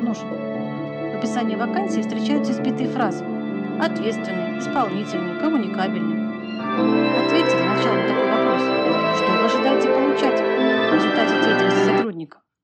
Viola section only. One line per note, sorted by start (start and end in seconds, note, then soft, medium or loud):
0.00 2.54 A4 soft
2.58 6.53 F4 medium
6.78 7.10 A3 medium
6.78 7.43 C4 medium
7.12 7.45 G3 medium
7.47 7.80 G3 medium
7.47 8.83 E4 medium
7.81 8.15 A3 medium
8.15 8.83 G3 medium
8.84 9.18 G3 medium
8.84 9.52 E4 medium
9.19 9.53 A3 medium
9.54 10.88 A3 loud
9.54 10.22 C4 medium
10.23 10.90 C4 medium
10.91 11.25 G3 loud
10.91 12.05 D4 loud
11.25 11.59 F3 loud
11.59 12.05 G3 medium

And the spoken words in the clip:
нужен. В описании вакансии встречаются избитые фразы «ответственный», «исполнительный», «коммуникабельный». Ответьте для начала на такой вопрос. Что вы ожидаете получать в результате деятельности сотрудника?